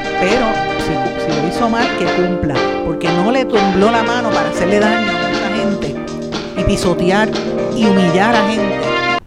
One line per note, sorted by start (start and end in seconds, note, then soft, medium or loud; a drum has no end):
0.00 0.14 C3 medium
0.00 0.15 C4 medium
0.00 0.15 D#4 medium
0.00 1.76 G4 medium
0.00 0.15 A#4 medium
0.00 0.15 D5 medium
0.00 1.76 G5 medium
0.00 closed hi-hat medium
0.04 0.36 C2 medium
0.04 0.18 D#4 medium
0.04 0.18 A#4 medium
0.04 0.18 D#5 medium
0.17 0.29 D#4 medium
0.17 0.30 A#4 medium
0.17 0.30 D5 medium
0.17 closed hi-hat soft
0.28 0.60 C3 medium
0.28 0.61 C4 medium
0.28 0.61 D#4 medium
0.28 0.47 D#4 medium
0.28 0.61 A#4 medium
0.28 0.44 A#4 medium
0.28 0.43 D5 medium
0.28 0.61 D#5 medium
0.28 kick medium
0.28 snare loud
0.28 high conga medium
0.45 muted clean electric guitar stroke soft
0.54 0.75 C2 medium
0.54 muted clean electric guitar stroke soft
0.54 closed hi-hat medium
0.54 muted conga soft
0.54 low conga medium
0.68 0.77 D#4 soft
0.68 0.79 A#4 medium
0.68 0.79 D5 medium
0.68 closed hi-hat soft
0.79 1.11 C3 medium
0.79 1.11 C4 medium
0.79 0.97 D#4 medium
0.79 1.11 D#4 medium
0.79 1.11 A#4 medium
0.79 0.93 A#4 medium
0.79 1.12 D5 medium
0.79 0.92 D5 medium
0.79 kick loud
0.79 closed hi-hat medium
0.79 muted conga medium
0.93 1.03 C3 loud
0.93 muted clean electric guitar stroke soft
0.93 closed hi-hat soft
1.04 muted clean electric guitar stroke soft
1.04 closed hi-hat medium
1.04 muted conga soft
1.17 1.28 C2 medium
1.17 1.30 D#4 soft
1.17 1.30 A#4 soft
1.17 1.30 D5 medium
1.17 closed hi-hat soft
1.29 1.61 C3 medium
1.29 1.62 C4 medium
1.29 1.62 D#4 medium
1.29 1.62 A#4 medium
1.29 1.62 F5 medium
1.29 kick loud
1.29 snare loud
1.29 high conga medium
1.43 muted clean electric guitar stroke soft
1.43 closed hi-hat soft
1.55 1.80 F#1 medium
1.55 1.73 D#4 medium
1.55 1.69 A#4 medium
1.55 1.68 D5 loud
1.55 open hi-hat medium
1.69 muted clean electric guitar stroke soft
1.69 closed hi-hat soft
1.69 high conga medium
1.79 1.98 G1 loud
1.79 1.97 G3 medium
1.79 1.97 D4 medium
1.79 1.97 F4 loud
1.79 1.97 F4 medium
1.79 1.98 F4 medium
1.79 1.98 A4 medium
1.79 1.98 C5 medium
1.79 1.98 F5 medium
1.79 kick medium
1.79 snare medium
1.79 crash medium
2.04 2.23 G1 loud
2.04 2.22 G3 medium
2.04 2.22 D4 loud
2.04 2.23 F4 medium
2.04 2.23 A4 medium
2.04 2.23 C5 medium
2.04 2.23 F5 medium
2.04 kick loud
2.04 snare loud
2.55 2.73 G1 medium
2.55 2.73 G3 medium
2.55 2.73 D4 loud
2.55 2.73 F4 medium
2.55 2.73 G4 loud
2.55 2.73 A4 loud
2.55 2.73 C5 medium
2.55 2.73 G5 medium
2.55 kick loud
2.55 snare loud
3.04 3.23 G1 medium
3.04 3.23 G3 medium
3.04 3.23 D4 loud
3.04 3.23 F4 medium
3.04 3.23 F4 loud
3.04 3.23 G4 medium
3.04 3.23 A4 medium
3.04 3.23 C5 loud
3.04 3.22 D5 loud
3.04 3.23 G5 medium
3.04 kick loud
3.04 snare medium
3.54 3.74 G1 medium
3.54 3.72 G3 medium
3.54 3.73 D4 medium
3.54 3.73 F4 medium
3.54 3.73 F4 loud
3.54 3.73 G4 medium
3.54 3.73 A4 medium
3.54 3.73 C5 medium
3.54 3.73 G5 loud
3.54 kick medium
3.54 snare medium
3.54 crash medium
3.80 4.02 A#1 loud
3.80 3.89 A#2 medium
3.80 3.89 A#3 medium
3.80 4.02 A#3 loud
3.80 3.89 D4 medium
3.80 3.90 A4 medium
3.80 4.02 A#4 loud
3.80 3.90 C5 medium
3.80 muted clean electric guitar stroke soft
3.80 kick loud
3.80 closed hi-hat medium
3.80 muted conga medium
3.94 4.18 A#2 medium
3.94 4.18 A#3 medium
3.94 4.18 D4 medium
3.94 4.05 F4 medium
3.94 4.05 A4 medium
3.94 4.18 A4 medium
3.94 4.19 C5 loud
3.94 4.06 D5 medium
4.06 4.38 A#1 medium
4.06 4.20 F4 soft
4.06 4.19 A4 medium
4.06 4.18 D5 medium
4.06 closed hi-hat medium
4.19 4.55 D4 medium
4.19 4.55 D5 medium
4.19 muted clean electric guitar stroke soft
4.19 closed hi-hat soft
4.30 4.47 A#2 medium
4.30 4.48 A#3 medium
4.30 4.48 D4 medium
4.30 4.48 A4 medium
4.30 4.48 C5 medium
4.30 muted clean electric guitar stroke soft
4.30 kick medium
4.30 snare loud
4.30 high conga medium
4.43 muted clean electric guitar stroke soft
4.55 4.77 A#1 medium
4.55 4.96 A#2 medium
4.55 4.97 A#3 medium
4.55 4.97 D4 medium
4.55 4.76 D#4 medium
4.55 4.69 F4 medium
4.55 4.69 A4 medium
4.55 4.97 A4 medium
4.55 4.97 C5 medium
4.55 4.69 D5 loud
4.55 4.76 D#5 medium
4.55 closed hi-hat medium
4.55 muted conga soft
4.69 4.79 F4 soft
4.69 4.79 A4 medium
4.69 4.80 F5 medium
4.69 closed hi-hat soft
4.80 4.98 F4 medium
4.80 5.53 F4 loud
4.80 4.94 A4 medium
4.80 4.93 D5 medium
4.80 5.53 F5 loud
4.80 kick loud
4.80 closed hi-hat medium
4.80 muted conga medium
4.95 5.05 A#2 loud
4.95 muted clean electric guitar stroke soft
5.06 muted clean electric guitar stroke soft
5.06 closed hi-hat medium
5.06 muted conga soft
5.19 5.30 D2 medium
5.19 5.56 A#2 medium
5.19 5.55 A#3 medium
5.19 5.57 D4 medium
5.19 5.30 F4 soft
5.19 5.30 A4 medium
5.19 5.57 A4 medium
5.19 5.57 C5 medium
5.19 5.31 D5 medium
5.19 closed hi-hat medium
5.31 muted clean electric guitar stroke soft
5.31 kick medium
5.31 snare loud
5.31 high conga medium
5.45 5.57 F4 medium
5.45 5.57 A4 medium
5.45 5.58 F5 medium
5.56 5.78 D#2 medium
5.56 6.37 D#3 medium
5.56 6.37 A#3 medium
5.56 5.72 D#4 medium
5.56 6.38 F4 medium
5.56 6.38 G4 medium
5.56 5.70 G4 medium
5.56 6.38 D5 medium
5.56 5.69 D5 medium
5.56 open hi-hat medium
5.71 muted clean electric guitar stroke soft
5.71 closed hi-hat soft
5.71 high conga medium
5.82 6.03 D#2 medium
5.82 muted clean electric guitar stroke soft
5.82 kick loud
5.82 closed hi-hat medium
5.82 muted conga medium
5.95 6.05 D#4 medium
5.95 6.06 G4 medium
5.95 6.07 D5 medium
6.06 6.39 D#2 medium
6.06 6.21 D#4 medium
6.06 6.20 G4 medium
6.06 6.19 D5 medium
6.06 closed hi-hat medium
6.20 muted clean electric guitar stroke soft
6.20 closed hi-hat soft
6.32 muted clean electric guitar stroke soft
6.32 kick loud
6.32 snare loud
6.32 high conga medium
6.45 muted clean electric guitar stroke soft
6.45 closed hi-hat soft
6.56 6.78 A#2 medium
6.56 6.81 D#3 medium
6.56 6.81 A#3 medium
6.56 6.71 D#4 medium
6.56 6.81 F4 medium
6.56 6.70 G4 medium
6.56 6.81 G4 medium
6.56 6.82 D5 loud
6.56 6.70 D#5 medium
6.56 closed hi-hat medium
6.70 6.80 D#4 medium
6.70 6.81 G4 medium
6.70 6.81 D5 medium
6.70 closed hi-hat soft
6.81 7.00 D#4 medium
6.81 6.96 G4 medium
6.81 6.94 D5 medium
6.81 kick loud
6.81 closed hi-hat medium
6.81 muted conga medium
6.96 7.05 D#3 medium
6.96 7.27 D#3 medium
6.96 7.27 A#3 medium
6.96 7.27 F4 medium
6.96 7.27 G4 medium
6.96 7.28 D#5 medium
6.96 muted clean electric guitar stroke soft
7.07 muted clean electric guitar stroke soft
7.07 closed hi-hat medium
7.07 muted conga soft
7.20 7.30 D#2 medium
7.20 7.30 D#4 soft
7.20 7.31 G4 medium
7.20 7.31 D5 medium
7.20 closed hi-hat soft
7.31 muted clean electric guitar stroke soft
7.31 kick medium
7.31 snare medium
7.31 high conga medium
7.46 7.69 D#3 medium
7.46 7.70 A#3 medium
7.46 7.70 F4 medium
7.46 7.70 G4 medium
7.46 7.70 C5 loud
7.46 muted clean electric guitar stroke medium
7.46 closed hi-hat soft
7.57 7.78 B1 medium
7.57 7.75 D#4 medium
7.57 7.72 G4 medium
7.57 7.71 D5 medium
7.57 open hi-hat medium
7.71 muted clean electric guitar stroke soft
7.71 closed hi-hat soft
7.71 high conga medium
7.82 8.03 C2 loud
7.82 7.91 C3 medium
7.82 8.03 A#3 loud
7.82 7.91 C4 medium
7.82 7.91 D#4 medium
7.82 8.02 A#4 loud
7.82 7.92 A#4 medium
7.82 7.92 D5 medium
7.82 muted clean electric guitar stroke soft
7.82 kick loud
7.82 closed hi-hat medium
7.82 muted conga soft
7.95 8.19 C3 medium
7.95 8.20 C4 medium
7.95 8.20 D#4 medium
7.95 8.06 G4 medium
7.95 8.20 A#4 medium
7.95 8.06 A#4 medium
7.95 8.20 D5 loud
7.95 8.07 D#5 medium
7.95 closed hi-hat soft
8.07 8.28 C2 medium
8.07 8.22 G4 medium
8.07 8.21 A#4 medium
8.07 8.20 D#5 medium
8.07 closed hi-hat medium
8.21 8.57 D4 medium
8.21 8.56 D5 medium
8.21 muted clean electric guitar stroke soft
8.21 closed hi-hat soft
8.32 8.49 C3 medium
8.32 8.49 C4 medium
8.32 8.49 D#4 medium
8.32 8.50 A#4 medium
8.32 8.50 D#5 loud
8.32 muted clean electric guitar stroke soft
8.32 kick loud
8.32 snare loud
8.32 high conga medium
8.47 muted clean electric guitar stroke soft
8.56 8.79 C2 medium
8.56 8.98 C3 loud
8.56 8.98 C4 medium
8.56 8.98 D#4 medium
8.56 8.79 D#4 medium
8.56 8.71 G4 medium
8.56 8.98 A#4 medium
8.56 8.71 A#4 medium
8.56 8.98 D5 loud
8.56 8.71 D#5 loud
8.56 8.79 D#5 medium
8.56 closed hi-hat medium
8.56 muted conga soft
8.71 8.81 G4 medium
8.71 8.82 A#4 medium
8.71 8.83 F5 medium
8.71 closed hi-hat soft
8.82 9.19 F4 loud
8.82 9.00 G4 medium
8.82 8.96 A#4 medium
8.82 8.96 D#5 medium
8.82 9.19 F5 loud
8.82 kick loud
8.82 closed hi-hat medium
8.82 muted conga medium
8.97 9.06 C3 loud
8.97 muted clean electric guitar stroke soft
8.97 closed hi-hat soft
9.08 muted clean electric guitar stroke soft
9.08 closed hi-hat medium
9.08 muted conga soft